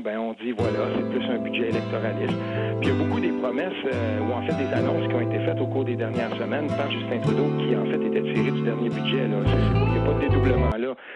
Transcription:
0.59 steel-string acoustic guitar A2 G3, tine electric piano A2 C4 E4 G4
0.63 steel-string acoustic guitar C4 E4, tine electric piano B4
1.71 steel-string acoustic guitar A2 G3 C4 E4
2.27 steel-string acoustic guitar A2 G3 C4 E4
2.55 tine electric piano A2 C4 E4 G4 A4
2.81 steel-string acoustic guitar G2 G3 B3, tine electric piano B3 D4 G4
2.86 steel-string acoustic guitar D4, tine electric piano B4
3.10 steel-string acoustic guitar B3 D4
3.14 steel-string acoustic guitar G3
3.92 steel-string acoustic guitar G2 G3 B3 D4
4.21 tine electric piano G5
4.49 steel-string acoustic guitar G2 G3 B3, tine electric piano E5
4.53 steel-string acoustic guitar D4
4.74 tine electric piano A2 C4 E4 G4, steel-string acoustic guitar E4
4.78 steel-string acoustic guitar A2 G3 C4, tine electric piano B4
6.14 steel-string acoustic guitar A2 G3 C4 E4
6.68 steel-string acoustic guitar A2 G3 C4 E4
7.24 tine electric piano D3 C4 E4 F#4, steel-string acoustic guitar D3 A3
7.28 steel-string acoustic guitar C4 F#4, tine electric piano A4
8.35 steel-string acoustic guitar D3 A3 C4 F#4
8.91 steel-string acoustic guitar D3 A3 C4 F#4
9.44 picked electric bass A1, steel-string acoustic guitar A2 G3, tine electric piano C4 E4 G4 B4, clean electric guitar G4
9.49 steel-string acoustic guitar C4 E4
9.73 picked electric bass A1, clean electric guitar A4
9.87 tine electric piano C4 E4 G4 B4, steel-string acoustic guitar C4 E4
9.92 steel-string acoustic guitar G3
10.15 tine electric piano C4 E4 G4 B4
10.29 picked electric bass G1, clean electric guitar F#4
10.43 steel-string acoustic guitar G3 C4 E4
10.57 picked electric bass D2, clean electric guitar E4

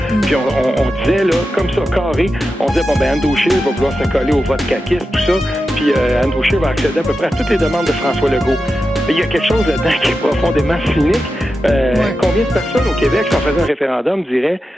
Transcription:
Already playing: analog synth pad C#3 F3 G#3 F4, analog polysynth C5
0.09 fm bass G#1, closed hi-hat
0.22 fm bass G#1, analog polysynth C#5, snare, closed hi-hat
0.50 fm bass G#1, closed hi-hat
0.64 closed hi-hat
0.77 fm bass A#1, analog synth pad A#3, analog polysynth C#5, kick, closed hi-hat
1.05 fm bass A#1, closed hi-hat
1.18 closed hi-hat
1.32 fm bass A#1, snare, closed hi-hat
1.59 fm bass A#1, kick, closed hi-hat
1.73 fm bass A#1, closed hi-hat
1.86 fm bass A#1, kick, closed hi-hat
2.14 fm bass A#1, kick, closed hi-hat
2.27 fm bass A#1, closed hi-hat
2.41 fm bass A#1, snare, closed hi-hat
2.68 fm bass G1, analog polysynth G#5, kick, closed hi-hat
2.82 closed hi-hat
2.95 fm bass F1, analog synth pad C3 G3 G#3, kick, closed hi-hat
3.23 fm bass F1, closed hi-hat
3.36 closed hi-hat
3.50 fm bass F1, analog polysynth G5, snare, closed hi-hat
3.77 fm bass F1, analog polysynth F5, closed hi-hat
3.91 fm bass F1, closed hi-hat
4.04 fm bass F1, kick, closed hi-hat
4.32 fm bass F1, kick, closed hi-hat
4.45 fm bass F1, closed hi-hat
4.59 fm bass F1, snare, closed hi-hat
4.86 fm bass G1, closed hi-hat
5.00 closed hi-hat
5.14 fm bass G#1, analog synth pad D#3 D#4, analog polysynth D#5, kick, closed hi-hat
5.41 fm bass G#1, closed hi-hat
5.55 closed hi-hat
5.68 fm bass G#1, analog polysynth C5, snare, closed hi-hat
5.96 fm bass G#1, kick, closed hi-hat
6.09 fm bass G#1, closed hi-hat
6.23 fm bass G#1, kick, closed hi-hat
6.50 fm bass G#1, kick, closed hi-hat
6.64 fm bass G#1, closed hi-hat
6.77 fm bass G#1, snare, closed hi-hat
7.04 fm bass G1, analog polysynth C#5, closed hi-hat
7.18 closed hi-hat
7.32 fm bass G#1, analog synth pad C#3 F3 G#3 F4, analog polysynth F5, kick, closed hi-hat
7.59 fm bass G#1, analog polysynth F5, closed hi-hat
7.73 closed hi-hat
7.86 fm bass G#1, snare, closed hi-hat
8.14 fm bass G#1, closed hi-hat
8.27 fm bass G#1, closed hi-hat
8.41 fm bass G#1, analog polysynth C#5, kick, closed hi-hat
8.68 fm bass G#1, kick, closed hi-hat
8.82 fm bass G#1, closed hi-hat
8.95 fm bass G#1, analog polysynth C#5, snare, closed hi-hat
9.22 fm bass G#1, closed hi-hat
9.37 analog polysynth D#5, closed hi-hat
9.50 fm bass A#1, analog synth pad A#3 F4, analog polysynth F5, kick, closed hi-hat
9.77 fm bass A#1, analog polysynth C5, closed hi-hat
9.91 closed hi-hat
10.04 fm bass A#1, snare, closed hi-hat
10.32 fm bass A#1, analog polysynth C#5, kick, closed hi-hat
10.45 fm bass A#1, closed hi-hat
10.59 fm bass D#2, analog synth pad C3 G3 D#4, analog polysynth C5, kick, closed hi-hat
10.86 fm bass D#2, kick, closed hi-hat
11.00 fm bass D#2, closed hi-hat
11.14 fm bass D#2, snare, closed hi-hat
11.41 fm bass G#1, kick, closed hi-hat
11.54 closed hi-hat
11.68 fm bass A#1, analog synth pad C#3 F3 A#3 F4, tine electric piano A#3 C#4 F4 A#4, kick, closed hi-hat
11.95 fm bass A#1, analog polysynth C5, closed hi-hat
12.23 fm bass A#1, analog polysynth C#5, kick, snare, closed hi-hat
12.50 fm bass A#1, analog polysynth F5, open hi-hat
12.77 fm bass A#1, analog polysynth D#5, kick, closed hi-hat
13.05 fm bass A#1, analog polysynth C#5, closed hi-hat
13.32 fm bass F1, kick, snare, clap, closed hi-hat
13.59 fm bass G1, analog polysynth C5, open hi-hat

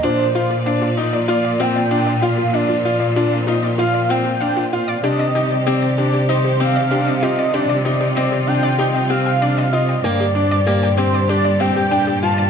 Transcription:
0.03 string section A#2 F3 F4 D5, cello section A#2, upright piano D4, synth arpeggio sound F4, soft synth lead C5
0.19 synth arpeggio sound D5
0.35 synth arpeggio sound F4, upright piano F4
0.50 synth arpeggio sound F4
0.66 upright piano D4, synth arpeggio sound F5
0.82 synth arpeggio sound F4
0.97 upright piano D#4
1.13 synth arpeggio sound D5
1.28 upright piano F4, synth arpeggio sound F4, soft synth lead D5
1.45 synth arpeggio sound F5
1.60 upright piano C4, synth arpeggio sound F4, soft synth lead G5
1.76 synth arpeggio sound D5
1.91 upright piano D4, synth arpeggio sound F4
2.07 synth arpeggio sound D5
2.22 synth arpeggio sound F4, upright piano F4, soft synth lead F5
2.38 synth arpeggio sound F4
2.53 string section C4, upright piano D4, soft synth lead D5, synth arpeggio sound F5
2.69 synth arpeggio sound F4
2.85 upright piano F4
3.00 synth arpeggio sound D5
3.16 upright piano D4, synth arpeggio sound F4
3.32 synth arpeggio sound F5
3.47 upright piano D#4, synth arpeggio sound F4
3.63 synth arpeggio sound D5
3.78 synth arpeggio sound F4, upright piano F4, soft synth lead F5
3.94 synth arpeggio sound D5
4.09 upright piano C4, synth arpeggio sound F4, soft synth lead G5
4.25 synth arpeggio sound F4
4.41 upright piano D4, synth arpeggio sound F5
4.57 synth arpeggio sound F4
4.73 upright piano F4, soft synth lead F5
4.88 synth arpeggio sound D5
5.03 string section C3 D#3 G3 C4 G4, cello section C3, upright piano D4, synth arpeggio sound G4, soft synth lead D#5
5.19 synth arpeggio sound D#5
5.35 upright piano D#4, synth arpeggio sound G4
5.51 synth arpeggio sound D5
5.66 upright piano C4, synth arpeggio sound G4, soft synth lead D5
5.82 synth arpeggio sound D5
5.98 upright piano D4, synth arpeggio sound G4
6.14 synth arpeggio sound G4
6.28 upright piano D#4, soft synth lead C5, synth arpeggio sound D#5
6.45 synth arpeggio sound G4
6.60 upright piano C4, soft synth lead F5
6.76 synth arpeggio sound D5
6.91 upright piano D4, synth arpeggio sound G4
7.07 synth arpeggio sound D#5
7.22 upright piano F4, synth arpeggio sound G4, soft synth lead D#5
7.39 synth arpeggio sound D5
7.53 upright piano D4, string section F4, synth arpeggio sound G4, soft synth lead D5
7.69 synth arpeggio sound D5
7.85 upright piano D#4, synth arpeggio sound G4
8.01 synth arpeggio sound G4
8.16 upright piano C4, synth arpeggio sound D#5
8.32 synth arpeggio sound G4
8.47 upright piano D4, soft synth lead G5
8.63 synth arpeggio sound D5
8.78 upright piano D#4, synth arpeggio sound G4
8.94 synth arpeggio sound D#5
9.10 upright piano C4, synth arpeggio sound G4, soft synth lead F5
9.26 synth arpeggio sound G5
9.42 upright piano D4, synth arpeggio sound D5
9.58 synth arpeggio sound D#5
9.72 upright piano F4, soft synth lead D#5
9.89 synth arpeggio sound G5
10.03 cello section G2, string section A#2 D3 G4, upright piano A#3, soft synth lead D5, synth arpeggio sound G5
10.20 synth arpeggio sound G4
10.35 upright piano D4
10.51 synth arpeggio sound D5
10.67 upright piano A#3, synth arpeggio sound G4
10.83 synth arpeggio sound G5
10.97 upright piano C4, synth arpeggio sound G4, soft synth lead C5
11.14 synth arpeggio sound D5
11.29 upright piano D4, synth arpeggio sound G4, soft synth lead D5
11.45 synth arpeggio sound D5
11.60 upright piano C4, synth arpeggio sound G4, soft synth lead G5
11.76 synth arpeggio sound G4
11.91 upright piano D4, synth arpeggio sound G5
12.07 synth arpeggio sound G4
12.23 upright piano F4, soft synth lead A5
12.38 synth arpeggio sound D5

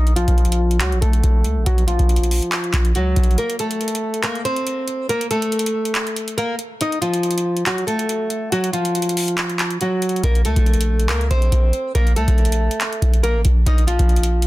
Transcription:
Already playing: 808-style bass A#1, nylon-string guitar D#4 D#5
0.07 closed hi-hat
0.16 nylon-string guitar F3 F4, closed hi-hat
0.28 808-style bass A#1, kick, closed hi-hat
0.38 closed hi-hat
0.45 closed hi-hat
0.52 closed hi-hat
0.71 closed hi-hat
0.80 808-style bass C#2, nylon-string guitar F#3 F#4, clap, closed hi-hat
0.92 808-style bass A#1, closed hi-hat
1.01 808-style bass A#1, nylon-string guitar A3 A4, kick, closed hi-hat
1.13 closed hi-hat
1.23 808-style bass A#1, kick, closed hi-hat
1.44 808-style bass C#2, closed hi-hat
1.56 808-style bass A#1
1.66 808-style bass A#1, nylon-string guitar F#3 F#4, kick, closed hi-hat
1.78 closed hi-hat
1.87 nylon-string guitar F3 F4, closed hi-hat
1.99 808-style bass A#1, kick, closed hi-hat
2.09 closed hi-hat
2.16 closed hi-hat
2.23 closed hi-hat
2.31 open hi-hat
2.42 closed hi-hat
2.52 clap, closed hi-hat
2.64 closed hi-hat
2.73 808-style bass A#1, kick, clap, closed hi-hat
2.85 closed hi-hat
2.95 808-style bass C#2, nylon-string guitar F#3 F#4, closed hi-hat
3.16 808-style bass A#1, kick, closed hi-hat
3.23 closed hi-hat
3.31 closed hi-hat
3.38 nylon-string guitar A#3 A#4, closed hi-hat
3.50 closed hi-hat
3.59 nylon-string guitar A3 A4, closed hi-hat
3.71 closed hi-hat
3.81 closed hi-hat
3.88 closed hi-hat
3.95 closed hi-hat
4.14 closed hi-hat
4.23 nylon-string guitar A#3 A#4, clap, closed hi-hat
4.35 closed hi-hat
4.45 nylon-string guitar C4 C5, closed hi-hat
4.56 closed hi-hat
4.67 closed hi-hat
4.88 closed hi-hat
5.09 nylon-string guitar A#3 A#4, closed hi-hat
5.21 closed hi-hat
5.31 nylon-string guitar A3 A4, closed hi-hat
5.42 closed hi-hat
5.52 closed hi-hat
5.59 closed hi-hat
5.66 closed hi-hat
5.85 closed hi-hat
5.95 clap, closed hi-hat
6.07 closed hi-hat
6.16 closed hi-hat
6.28 closed hi-hat
6.38 nylon-string guitar A#3 A#4, closed hi-hat
6.59 closed hi-hat
6.81 nylon-string guitar D#4 D#5, closed hi-hat
6.92 closed hi-hat
7.02 nylon-string guitar F3 F4, closed hi-hat
7.14 closed hi-hat
7.23 closed hi-hat
7.31 closed hi-hat
7.38 closed hi-hat
7.57 closed hi-hat
7.66 nylon-string guitar F#3 F#4, clap, closed hi-hat
7.78 closed hi-hat
7.87 nylon-string guitar A3 A4, closed hi-hat
7.99 closed hi-hat
8.09 closed hi-hat
8.30 closed hi-hat
8.52 nylon-string guitar F#3 F#4, closed hi-hat
8.64 closed hi-hat
8.73 nylon-string guitar F3 F4, closed hi-hat
8.85 closed hi-hat
8.95 closed hi-hat
9.02 closed hi-hat
9.09 closed hi-hat
9.17 open hi-hat
9.28 closed hi-hat
9.38 clap, closed hi-hat
9.50 closed hi-hat
9.59 clap, closed hi-hat
9.71 closed hi-hat
9.81 nylon-string guitar F#3 F#4, closed hi-hat
10.02 closed hi-hat
10.09 closed hi-hat
10.16 closed hi-hat
10.23 808-style bass A#1, nylon-string guitar A#3 A#4, kick, closed hi-hat
10.35 closed hi-hat
10.45 808-style bass C#2, nylon-string guitar A3 A4, closed hi-hat
10.56 808-style bass A#1, kick, closed hi-hat
10.66 closed hi-hat
10.74 closed hi-hat
10.81 closed hi-hat
11.00 closed hi-hat
11.09 808-style bass C#2, nylon-string guitar A#3 A#4, clap, closed hi-hat
11.21 closed hi-hat
11.31 808-style bass A#1, nylon-string guitar C4 C5, kick, closed hi-hat
11.42 closed hi-hat
11.52 808-style bass A#1, kick, closed hi-hat
11.73 closed hi-hat
11.95 808-style bass A#1, nylon-string guitar A#3 A#4, kick, closed hi-hat
12.07 closed hi-hat
12.16 808-style bass C2, nylon-string guitar A3 A4, closed hi-hat
12.28 808-style bass A#1, kick, closed hi-hat
12.38 closed hi-hat
12.45 closed hi-hat
12.52 closed hi-hat
12.71 closed hi-hat
12.81 clap, closed hi-hat
12.93 closed hi-hat
13.02 808-style bass A#1, kick, closed hi-hat
13.14 closed hi-hat
13.23 nylon-string guitar A#3 A#4, closed hi-hat
13.35 808-style bass A1
13.45 808-style bass A#1, kick, closed hi-hat
13.66 808-style bass A#1, nylon-string guitar D#4 D#5, kick, closed hi-hat
13.78 closed hi-hat
13.87 nylon-string guitar F3 F4, closed hi-hat
13.99 808-style bass A#1, kick, closed hi-hat
14.09 closed hi-hat
14.16 closed hi-hat
14.23 closed hi-hat
14.42 closed hi-hat

